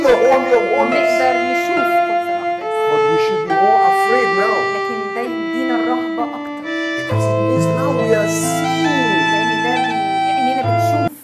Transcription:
0.04 2.62 F4 medium
0.04 1.92 D5 medium
0.92 1.83 E5 medium
1.77 3.55 F5 medium
2.61 3.48 A4 loud
3.48 5.27 G4 loud
3.48 6.15 G5 medium
5.26 6.20 E4 medium
6.19 6.64 D4 medium
6.64 7.07 E4 medium
6.64 7.10 D5 medium
7.08 10.62 A2 medium
7.08 10.57 E4 medium
7.08 8.00 C5 medium
7.56 10.68 E3 soft
7.99 11.08 A3 soft
7.99 8.42 E5 medium
8.43 11.08 C4 soft
8.43 8.66 F5 medium
8.64 8.86 G5 medium
8.85 9.78 A5 medium
9.76 9.86 G5 medium
9.84 9.92 A5 medium
9.91 10.63 G5 medium
10.63 11.08 A2 medium
10.63 11.08 F4 medium
10.63 11.08 F5 medium

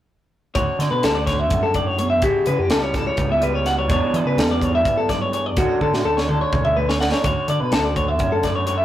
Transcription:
0.55 1.51 D2 medium
0.55 0.65 D2 medium
0.55 2.20 F#4 medium
0.55 0.80 C#5 medium
0.55 kick loud
0.55 closed hi-hat medium
0.79 0.89 D3 medium
0.79 1.27 D3 soft
0.79 0.90 D5 medium
0.79 snare soft
0.79 closed hi-hat medium
0.91 1.05 B2 medium
0.91 1.03 B4 medium
1.03 1.50 D2 medium
1.03 1.16 G3 medium
1.03 1.15 A4 medium
1.03 snare medium
1.03 closed hi-hat medium
1.15 2.23 A3 soft
1.15 1.26 D5 medium
1.26 2.23 D3 medium
1.26 1.39 C#5 medium
1.26 kick medium
1.26 snare soft
1.26 closed hi-hat soft
1.39 1.63 E5 medium
1.50 2.22 F#2 medium
1.50 1.76 G2 medium
1.50 kick medium
1.50 closed hi-hat medium
1.63 1.75 A4 medium
1.74 1.99 A2 medium
1.74 1.86 D5 medium
1.74 kick medium
1.74 closed hi-hat medium
1.86 1.98 C#5 medium
1.99 2.23 B2 medium
1.99 2.09 C#5 medium
1.99 closed hi-hat medium
2.10 2.22 E5 medium
2.22 2.32 C#2 medium
2.22 2.47 C#3 medium
2.22 3.65 F#4 medium
2.22 2.47 G4 medium
2.22 kick loud
2.22 closed hi-hat medium
2.46 2.56 C#3 medium
2.46 2.93 E3 medium
2.46 2.59 B4 medium
2.46 closed hi-hat medium
2.59 2.70 F#2 medium
2.59 2.71 G4 medium
2.70 3.09 C#2 medium
2.70 3.40 G3 soft
2.70 2.83 A4 medium
2.70 snare medium
2.70 closed hi-hat medium
2.83 2.95 C#5 medium
2.93 3.87 E3 medium
2.93 3.07 A4 medium
2.93 kick medium
2.93 snare soft
2.93 closed hi-hat soft
3.07 3.31 C#5 medium
3.17 3.89 C#2 medium
3.17 3.29 A3 medium
3.17 kick medium
3.17 closed hi-hat medium
3.29 3.89 B3 soft
3.29 3.43 E5 medium
3.41 3.88 G3 medium
3.41 3.55 B4 medium
3.41 closed hi-hat soft
3.55 3.67 C#5 medium
3.66 3.87 F#4 soft
3.66 3.78 F#5 medium
3.66 snare soft
3.66 closed hi-hat soft
3.78 3.90 C#5 medium
3.87 4.83 E2 medium
3.87 3.99 E2 medium
3.87 4.11 E3 medium
3.87 4.36 G3 medium
3.87 5.54 B3 medium
3.87 5.59 D4 medium
3.87 kick medium
3.87 closed hi-hat medium
3.91 4.16 C#5 medium
4.13 4.58 E3 medium
4.13 4.23 E3 medium
4.13 4.27 D5 medium
4.13 closed hi-hat medium
4.25 4.39 C#3 medium
4.25 4.38 B4 medium
4.37 4.85 E2 medium
4.37 5.57 G3 medium
4.37 4.50 A4 medium
4.37 snare loud
4.37 closed hi-hat medium
4.51 4.63 D5 medium
4.60 5.53 E3 medium
4.60 4.74 C#5 medium
4.60 kick medium
4.60 closed hi-hat soft
4.75 4.98 E5 medium
4.84 5.07 G2 medium
4.84 5.57 G2 medium
4.84 kick medium
4.84 closed hi-hat medium
4.97 5.09 A4 medium
5.07 5.32 F#2 medium
5.07 5.21 D5 medium
5.07 kick medium
5.07 snare soft
5.07 closed hi-hat soft
5.22 5.33 C#5 medium
5.32 5.57 E2 medium
5.32 5.46 C#5 medium
5.32 closed hi-hat soft
5.46 5.58 D5 medium
5.57 5.67 D2 medium
5.57 7.24 D2 medium
5.57 5.81 D3 medium
5.57 6.06 A3 medium
5.57 6.53 C#4 medium
5.57 7.00 D4 medium
5.57 5.81 F#4 medium
5.57 kick loud
5.57 closed hi-hat medium
5.81 5.91 D3 medium
5.81 6.29 D3 medium
5.81 5.94 A4 medium
5.81 kick soft
5.93 6.04 A2 medium
5.93 6.05 F#4 medium
5.93 snare soft
6.04 6.43 D2 medium
6.04 6.77 A3 medium
6.04 6.17 A4 medium
6.17 6.28 C#5 medium
6.17 snare soft
6.28 7.48 D3 medium
6.28 6.41 A4 medium
6.28 mid tom medium
6.41 6.64 C#5 medium
6.52 7.10 D2 medium
6.52 7.28 C#4 soft
6.52 kick medium
6.52 mid tom medium
6.65 6.77 E5 medium
6.65 mid tom medium
6.77 7.72 A3 medium
6.77 6.88 B4 medium
6.89 7.00 C#5 medium
6.89 snare medium
7.00 7.25 D4 soft
7.00 7.12 F#5 medium
7.00 snare medium
7.12 7.23 C#5 medium
7.12 snare medium
7.24 7.33 D2 medium
7.24 8.84 D2 medium
7.24 8.67 F#4 medium
7.24 7.48 C#5 medium
7.24 kick loud
7.24 closed hi-hat medium
7.48 7.58 D3 medium
7.48 7.96 D3 medium
7.48 7.60 D5 medium
7.48 closed hi-hat medium
7.60 7.73 B2 medium
7.60 7.72 B4 medium
7.72 8.19 D2 medium
7.72 8.43 A3 soft
7.72 7.84 A4 medium
7.72 snare loud
7.72 closed hi-hat medium
7.85 7.96 D5 medium
7.96 8.84 D3 medium
7.96 8.08 C#5 medium
7.96 kick medium
7.96 closed hi-hat soft
8.08 8.32 E5 medium
8.19 8.84 F#2 medium
8.19 8.84 C#4 medium
8.19 kick medium
8.19 closed hi-hat medium
8.32 8.44 A4 medium
8.43 8.84 A3 medium
8.43 8.55 D5 medium
8.43 kick medium
8.43 snare soft
8.43 closed hi-hat medium
8.56 8.66 C#5 medium
8.67 8.84 F#4 soft
8.67 8.77 C#5 medium
8.67 closed hi-hat soft
8.78 8.84 E5 medium

